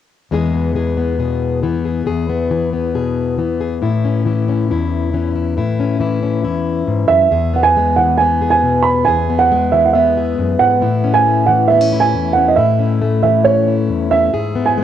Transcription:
0.31 steel-string acoustic guitar E2 E3 G#3 B3 G#4
0.54 steel-string acoustic guitar B3
0.75 steel-string acoustic guitar E3 G#4
0.97 steel-string acoustic guitar B3
1.19 steel-string acoustic guitar B2 G#4
1.63 steel-string acoustic guitar E3 B3
1.85 steel-string acoustic guitar G#4
2.06 steel-string acoustic guitar E2 G#4
2.29 steel-string acoustic guitar B3
2.50 steel-string acoustic guitar E3 G#4
2.73 steel-string acoustic guitar B3
2.94 steel-string acoustic guitar B2 G#4
3.38 steel-string acoustic guitar E3 B3
3.61 steel-string acoustic guitar G#4
3.82 steel-string acoustic guitar A2 E4
4.05 steel-string acoustic guitar C#4
4.26 steel-string acoustic guitar E3 E4
4.48 steel-string acoustic guitar C#4
4.70 steel-string acoustic guitar E2 E4
5.13 steel-string acoustic guitar E3 C#4
5.35 steel-string acoustic guitar E4
5.57 steel-string acoustic guitar A2 E4
5.80 steel-string acoustic guitar C#4
6.00 steel-string acoustic guitar E3 E4
6.23 steel-string acoustic guitar C#4
6.43 steel-string acoustic guitar E2 E4
6.87 steel-string acoustic guitar G#2
7.08 steel-string acoustic guitar F#2, upright piano E5
7.31 steel-string acoustic guitar E2 G#4
7.54 steel-string acoustic guitar B3, upright piano F#5
7.63 upright piano G#5
7.77 steel-string acoustic guitar G#3
7.96 steel-string acoustic guitar E3, upright piano F#5
8.17 steel-string acoustic guitar B3, upright piano G#5
8.42 steel-string acoustic guitar G#4
8.50 upright piano G#5
8.63 steel-string acoustic guitar B2
8.83 steel-string acoustic guitar B3, upright piano B5
9.05 steel-string acoustic guitar E2 G#4, upright piano G#5
9.30 steel-string acoustic guitar B3
9.39 upright piano F#5
9.52 steel-string acoustic guitar G#3
9.72 steel-string acoustic guitar E3, upright piano E5
9.86 upright piano F#5
9.93 steel-string acoustic guitar B3, upright piano E5
10.17 steel-string acoustic guitar G#4
10.38 steel-string acoustic guitar F#2
10.59 steel-string acoustic guitar G#2, upright piano F#5
10.82 steel-string acoustic guitar A2 E4
11.04 steel-string acoustic guitar C#4
11.14 upright piano G#5
11.27 steel-string acoustic guitar A3
11.47 steel-string acoustic guitar E3, upright piano F#5
11.68 steel-string acoustic guitar B3, upright piano E5
11.81 steel-string acoustic guitar C#4
11.93 steel-string acoustic guitar E4
12.00 upright piano G#5
12.14 steel-string acoustic guitar E2
12.33 steel-string acoustic guitar C#4, upright piano F#5
12.48 upright piano D#5
12.56 steel-string acoustic guitar A2 E4, upright piano E5
12.79 steel-string acoustic guitar C#4
13.02 steel-string acoustic guitar A3
13.23 steel-string acoustic guitar E3, upright piano E5
13.44 steel-string acoustic guitar C#4, upright piano C#5
13.67 steel-string acoustic guitar E4
13.89 steel-string acoustic guitar E2
14.11 steel-string acoustic guitar C#4, upright piano E5
14.33 steel-string acoustic guitar G#2 G#4
14.55 steel-string acoustic guitar B3
14.66 upright piano G#5
14.78 steel-string acoustic guitar G#3

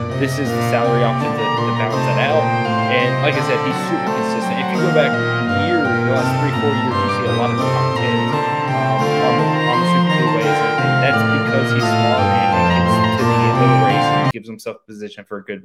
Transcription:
Already playing: cello A#2, harpsichord D4
0.12 harpsichord C3, cello C3, violin D#5
0.45 harpsichord A#2 A#3 D4, oboe D5
0.49 cello A#2, violin F5
0.85 harpsichord C3, cello C3, violin G5
1.21 harpsichord D3, cello D3, violin A5
1.39 violin A#5
1.57 harpsichord A#2, cello A#2, violin C6
1.76 violin A#5
1.91 cello C3, harpsichord C3 A3 D#4, oboe C5, violin A5
2.29 cello A#2, harpsichord A#2, violin G5
2.65 harpsichord A2, cello A2, violin F5
2.99 harpsichord C3, cello C3, violin D#5
3.32 harpsichord D3 C4 D4, cello D3, oboe A4, violin D5
3.70 harpsichord F#3, cello F#3, violin F#5
3.88 violin G5
4.06 cello A3, harpsichord A3, oboe C5, violin A5
4.42 harpsichord F#3, cello F#3, violin G5
4.61 violin F#5
4.74 harpsichord A#3 D#4 G4, violin F5
4.78 cello D#3, harpsichord D#3, oboe A#4
5.13 harpsichord A#2, cello A#2, violin D#5
5.49 harpsichord G2, cello G2, violin F5
5.84 harpsichord A#2, cello A#2, violin G5
6.16 harpsichord C4 D#4 G4, violin A5
6.20 harpsichord C3, cello C3, oboe A4
6.54 harpsichord A2, cello A2, violin A#5
6.90 cello G2, harpsichord G2, oboe G4, violin C6
7.09 violin D6
7.26 cello A#2, harpsichord A#2, violin D#6
7.44 violin D6
7.58 harpsichord C4 D#4 A4
7.62 cello C3, harpsichord C3, oboe A4, violin C6
7.97 cello A#2, harpsichord A#2, violin A#5
8.32 cello D3, harpsichord D3, oboe C5, violin A5
8.67 cello C3, harpsichord C3, violin G5
8.99 cello D3, harpsichord A3 F4 A4, violin F5
9.03 harpsichord D3
9.38 cello D#3, harpsichord D#3, violin A5
9.57 violin A#5
9.73 cello F3, harpsichord F3, violin C6
10.08 cello D#3, harpsichord D#3, violin A#5
10.26 violin A5
10.41 cello D3, harpsichord D3 F4 A#4, oboe A#4, violin G5
10.78 harpsichord C3, cello C3, violin F5
11.13 cello A2, harpsichord A2, violin D5
11.47 cello A#2, harpsichord A#2, violin D#5
11.80 harpsichord A2 F4 D#5, cello A2, oboe A4, violin F5
12.17 cello G2, harpsichord G2, violin G5
12.52 cello F2, harpsichord F2, oboe C5, violin A5
12.70 violin A#5
12.86 cello A2, harpsichord A2, violin C6
13.04 violin A#5
13.18 cello A#2, harpsichord A#2 F4 D5, oboe D5, violin A5
13.55 cello C3, harpsichord C3, violin G5
13.90 cello D3, harpsichord D3, oboe C5, violin F5
14.25 harpsichord C3, cello C3, violin D#5

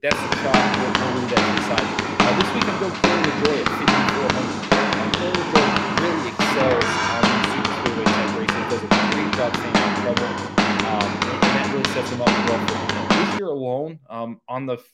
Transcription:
0.11 picked electric bass G1, kick, open hi-hat
0.32 picked electric bass G1, kick, open hi-hat
0.54 picked electric bass C2, snare, open hi-hat
0.74 picked electric bass G1, kick, open hi-hat
0.95 picked electric bass G1, kick, open hi-hat
1.16 open hi-hat
1.27 snare
1.36 picked electric bass G1, snare, open hi-hat
1.57 picked electric bass G1, kick, open hi-hat
1.78 picked electric bass G1, kick, open hi-hat
1.99 picked electric bass G1, kick, open hi-hat
2.20 picked electric bass C2, snare, open hi-hat
2.40 picked electric bass G1, kick, open hi-hat
2.62 picked electric bass G1, kick, open hi-hat
2.83 open hi-hat
2.93 snare
3.04 picked electric bass G1, snare, open hi-hat
3.24 picked electric bass G1, kick, open hi-hat
3.45 picked electric bass G1, kick, open hi-hat
3.66 picked electric bass G1, kick, open hi-hat
3.87 picked electric bass C2, snare, open hi-hat
4.08 picked electric bass G1, kick, open hi-hat
4.29 picked electric bass G1, kick, open hi-hat
4.51 open hi-hat
4.62 snare
4.71 picked electric bass G1, snare, open hi-hat
4.93 picked electric bass G1, kick, open hi-hat
5.14 picked electric bass G1, kick, open hi-hat
5.35 picked electric bass G1, kick, open hi-hat
5.55 picked electric bass C2, snare, open hi-hat
5.76 picked electric bass G1, kick, open hi-hat
5.97 picked electric bass G1, kick, open hi-hat
6.18 open hi-hat
6.39 picked electric bass G1, snare
6.51 high tom
6.60 picked electric bass G1, mid tom
6.71 floor tom
6.81 picked electric bass G1, kick, crash
7.03 picked electric bass G1, closed hi-hat
7.23 picked electric bass G1, snare, closed hi-hat
7.43 picked electric bass G1, kick, closed hi-hat
7.65 picked electric bass G1, kick, closed hi-hat
7.86 picked electric bass G1, kick, closed hi-hat
8.06 picked electric bass G1, snare, closed hi-hat
8.28 picked electric bass G1, closed hi-hat
8.48 picked electric bass G1, kick, closed hi-hat
8.70 picked electric bass G1, closed hi-hat
8.91 picked electric bass G1, snare, closed hi-hat
9.02 snare
9.12 picked electric bass G1, kick, closed hi-hat
9.33 picked electric bass G1, kick, closed hi-hat
9.54 picked electric bass G1, kick, closed hi-hat
9.75 picked electric bass G1, snare, closed hi-hat
9.96 picked electric bass G1, closed hi-hat
10.17 picked electric bass G1, kick, closed hi-hat
10.38 picked electric bass G1, closed hi-hat
10.58 picked electric bass G1, snare, closed hi-hat
10.69 snare
10.79 picked electric bass G1, kick, closed hi-hat
11.00 picked electric bass G1, kick, closed hi-hat
11.21 picked electric bass G1, kick, closed hi-hat
11.42 picked electric bass G1, snare, closed hi-hat
11.64 picked electric bass G1, closed hi-hat
11.85 picked electric bass G1, kick, closed hi-hat
12.05 picked electric bass G1, closed hi-hat
12.26 picked electric bass G1, snare, closed hi-hat
12.47 picked electric bass G1, kick, closed hi-hat
12.68 picked electric bass G1, kick, closed hi-hat
12.89 picked electric bass G1, kick, closed hi-hat
13.09 picked electric bass G1, snare, closed hi-hat
13.31 picked electric bass G1, closed hi-hat

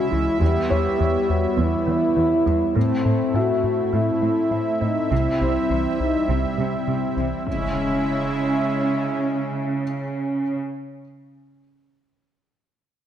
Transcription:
Already playing: analog synth pad G#3 C#4 E4 E5, french horn section F#4, felt piano E5, impact
0.11 analog synth bass C#2, cello section C#3, synth pluck E3, french horn section E4
0.40 cello section E2, analog synth bass E2, synth pluck E3, analog synth pad G3 B3, french horn section G4
0.70 cello section E2, analog synth bass E2, synth pluck E4, felt piano C#5
0.99 cello section E2, analog synth bass E2, synth pluck G3
1.29 analog synth bass E2, french horn section F#4
1.57 cello section E2, analog synth bass E2, synth pluck E3, french horn section E4
1.87 cello section E2, analog synth bass E3, synth pluck B3
2.17 cello section E2, analog synth bass E3, synth pluck B3
2.46 cello section E2, analog synth bass E2, synth pluck G3
2.76 cello section A2, analog synth bass A2, synth pluck A3, analog synth pad A3 C4 E4 E5, french horn section C4
3.05 cello section A2, analog synth bass A2, synth pluck A4
3.34 analog synth bass A2, cello section A2, synth pluck C4, french horn section F#4, felt piano E5
3.64 analog synth bass A2
3.93 analog synth bass A2, cello section A2, synth pluck A3, french horn section E4
4.22 cello section A2, analog synth bass A3, synth pluck E4
4.51 cello section A2, analog synth bass A3, synth pluck E4
4.81 cello section A2, analog synth bass A2, synth pluck C4, french horn section D#4
5.11 analog synth bass C2, synth pluck C3, cello section C3, analog synth pad G3, french horn section E4
5.40 analog synth bass C2, cello section C3, synth pluck C4, felt piano C4 C5
5.70 analog synth bass C2, cello section C3, synth pluck E3
6.00 analog synth bass C2, french horn section D#4
6.29 analog synth bass C2, cello section C3, synth pluck C3, french horn section C4
6.58 analog synth bass C3, cello section C3, synth pluck G3
6.88 cello section C3, analog synth bass C3, synth pluck G3
7.16 analog synth bass C2, cello section C3, synth pluck E3
7.46 cello section C#3, analog synth pad G#3 C#4 E4 E5, french horn section C#4, impact

